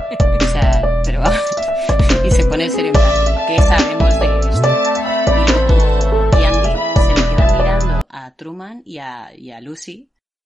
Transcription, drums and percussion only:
0.20 kick, closed hi-hat
0.41 snare, clap
0.62 kick
0.73 closed hi-hat
1.04 closed hi-hat
1.26 closed hi-hat
1.47 closed hi-hat
1.52 closed hi-hat
1.57 closed hi-hat
1.63 closed hi-hat
1.89 cross-stick, closed hi-hat
2.00 kick
2.10 snare, clap, closed hi-hat
2.31 kick
2.42 closed hi-hat
2.52 closed hi-hat
2.95 kick, closed hi-hat, crash
3.16 closed hi-hat
3.26 closed hi-hat
3.58 kick, closed hi-hat
3.79 snare, clap
4.00 kick
4.11 closed hi-hat
4.42 closed hi-hat
4.64 closed hi-hat
4.85 closed hi-hat
4.95 closed hi-hat
5.27 closed hi-hat
5.48 snare, clap, closed hi-hat
5.69 kick
5.80 closed hi-hat
6.01 closed hi-hat
6.33 kick, closed hi-hat
6.54 closed hi-hat
6.64 closed hi-hat
6.96 kick, closed hi-hat
7.17 snare, clap
7.38 kick
7.49 closed hi-hat
7.81 closed hi-hat

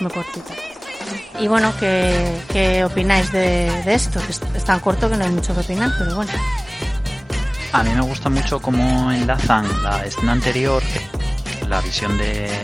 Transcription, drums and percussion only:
0.10 kick, mid tom, shaker
0.16 mid tom
0.22 mid tom, shaker
0.28 mid tom
0.34 open hi-hat, mid tom, shaker
0.40 mid tom
0.46 mid tom, shaker
0.52 mid tom
0.58 kick, mid tom, shaker
0.64 mid tom
0.70 mid tom, shaker
0.76 mid tom
0.82 open hi-hat, mid tom, shaker
0.88 mid tom
0.94 mid tom, shaker
1.00 mid tom
2.02 kick, crash, shaker
2.14 mid tom, shaker
2.26 open hi-hat, shaker
2.38 shaker
2.50 kick, shaker
2.62 shaker
2.74 open hi-hat, shaker
2.86 shaker
2.98 kick, shaker
3.10 shaker
3.22 open hi-hat, mid tom, shaker
3.34 shaker
3.46 kick, shaker
3.58 shaker
3.70 open hi-hat, shaker
3.82 shaker
3.94 kick, shaker
4.06 mid tom, shaker
4.18 open hi-hat, shaker
4.30 shaker
4.42 kick, shaker
4.54 shaker
4.66 open hi-hat, shaker
4.78 shaker
4.90 kick, shaker
5.02 shaker
5.14 open hi-hat, mid tom, shaker
5.26 shaker
5.38 kick, shaker
5.50 shaker
5.62 open hi-hat, shaker
5.74 shaker
5.86 kick, shaker
5.98 mid tom, shaker
6.10 open hi-hat, shaker
6.22 shaker
6.34 kick, shaker
6.46 shaker
6.58 open hi-hat, shaker
6.70 shaker
6.82 kick, shaker
6.94 shaker
7.06 open hi-hat, mid tom, shaker
7.18 shaker
7.30 kick, shaker
7.42 shaker
7.54 open hi-hat, shaker
7.66 shaker
7.78 kick, shaker
7.90 mid tom, shaker
8.02 open hi-hat, shaker
8.14 shaker
8.26 kick, shaker
8.38 shaker
8.50 open hi-hat, shaker
8.62 shaker
8.74 kick, shaker
8.86 shaker
8.98 open hi-hat, mid tom, shaker
9.10 shaker
9.22 kick, shaker
9.34 shaker
9.46 open hi-hat, shaker
9.58 shaker
9.70 kick, shaker
9.82 mid tom, shaker
9.94 open hi-hat, shaker
10.06 shaker
10.18 kick, shaker
10.30 shaker
10.42 open hi-hat, shaker
10.54 shaker
10.66 kick, shaker
10.78 shaker
10.90 open hi-hat, mid tom, shaker
11.02 shaker
11.14 kick, shaker
11.26 shaker
11.38 open hi-hat, shaker
11.50 shaker
11.62 kick, shaker
11.74 mid tom, shaker
11.86 open hi-hat, shaker
11.98 shaker
12.10 kick, shaker
12.22 shaker
12.34 open hi-hat, shaker
12.46 shaker

